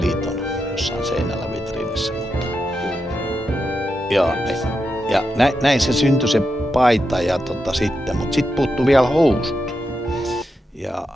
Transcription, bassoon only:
X:1
M:3/4
L:1/8
Q:1/4=156
K:Dm
V:1 name="Bassoon" clef=bass
G,,4 B,,2 | A,,6 | F,,4 A,,2 | G,,4 B,,2 |
A,,4 ^C,2 | D,4- D, z | C,6 | D,6 |
B,,6 |]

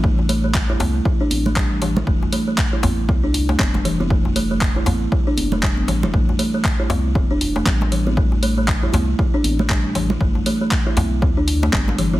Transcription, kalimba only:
X:1
M:4/4
L:1/16
Q:"Swing 16ths" 1/4=118
K:Am
V:1 name="Kalimba"
A, z A, A, z E A, z E D z A, G, z E, E | A, z A, A, z E A, z E D z A, G, z E, E | A, z A, A, z E A, z E D z A, G, z E, E | A, z A, A, z E A, z E D z A, G, z E, E |
A, z A, A, z E A, z E D z A, G, z E, E | A, z A, A, z E A, z E D z A, G, z E, E |]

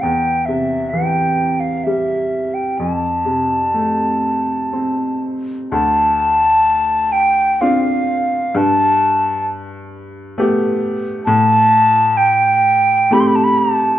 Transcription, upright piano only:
X:1
M:3/4
L:1/8
Q:1/4=64
K:Ddor
V:1 name="Upright piano"
E,, C, E,2 G,2 | F,, C, A,2 C2 | D,,4 [CDF]2 | G,,4 [A,B,G]2 |
A,,4 [A,CG]2 |]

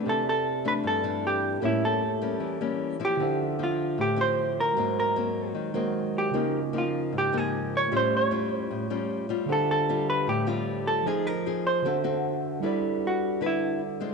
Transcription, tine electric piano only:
X:1
M:4/4
L:1/8
Q:1/4=153
K:Ddor
V:1 name="Tine electric piano"
[CGAde]8 | [_B,G^ce]8 | [D,Ace]8 | [_A,_G_Bc_e]4- [A,GBce] [A,GBce]3 |
[_D,_EF_B_e]8 | [A,^EG^c^b]8 | [D,FGAce]8 | [F,_Ac_e]4 [D,^F=Ac=e]4 |
[K:G] [G,EABd]8 |]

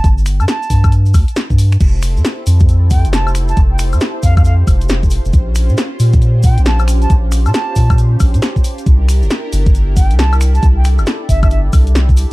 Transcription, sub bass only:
X:1
M:4/4
L:1/16
Q:"Swing 16ths" 1/4=136
K:F
V:1 name="Sub bass" clef=bass
G,,,3 G,, z2 G,,4 D,, z2 G,,3 | F,,,3 F,, z2 F,,4- F,, F,,,4- F,,, | F,,,3 F,, z2 F,,4 F,,,4- F,,, F,,, | B,,,3 B,, z2 B,,4- B,, B,,,4- B,,, |
B,,,3 B,, z2 B,,4 B,,, B,, z4 | C,,3 G,,, z2 G,,,4- G,,, C,,4- C,, | C,,3 G,,, z2 G,,,4 C,,4- C,, z |]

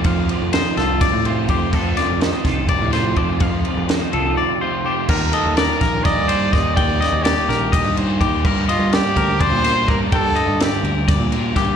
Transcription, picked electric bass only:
X:1
M:7/8
L:1/16
Q:1/4=125
K:Eblyd
V:1 name="Picked electric bass" clef=bass
F,,2 z F,,2 z C,,3 A,,3 F,,2 | F,,2 z F,,2 z C,,3 A,,3 F,,2 | F,,2 z F,,2 z C,,2 z6 | E,,2 z E,,2 z B,,,3 G,,3 E,,2 |
E,,2 z E,,2 z B,,,3 G,,3 E,,2 | G,,2 z G,,2 z D,,3 B,,3 G,,2 | G,,2 z G,,2 z D,,3 B,,3 G,,2 |]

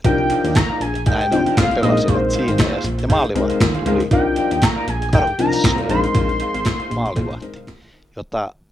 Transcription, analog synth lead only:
X:1
M:4/4
L:1/8
Q:"Swing 16ths" 1/4=118
K:Cm
V:1 name="Analog synth lead"
g2 b a g2 f e | c4 z4 | g2 b a g b2 c'- | c'6- c' z |]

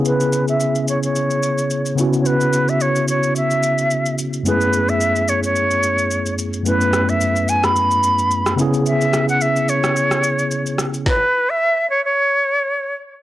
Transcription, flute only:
X:1
M:4/4
L:1/16
Q:"Swing 16ths" 1/4=109
K:C#m
V:1 name="Flute"
B3 e3 c c6- c z3/2 c/2 | B3 e c2 c2 e6 z2 | B3 e3 c c6- c z2 | B3 e3 g b6- b z2 |
e3 f e2 c8 z2 | B3 e3 c c6- c z2 |]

